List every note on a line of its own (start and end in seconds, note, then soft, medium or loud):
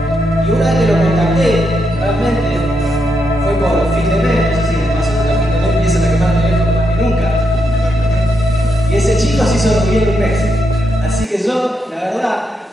0.00 11.24 A1 medium
0.00 11.24 A2 medium
0.00 11.24 E5 medium
0.07 1.95 E3 loud
1.94 3.83 D3 medium
3.82 4.77 E3 medium
4.75 5.70 D3 medium
5.69 7.08 E3 medium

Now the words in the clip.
Y una vez que lo contacté, realmente fue por fin de mes, no sé si les pasó que a fin de mes empiezan a quemar el teléfono más que nunca. Y ese chico se hizo un mes. Así que yo, la verdad,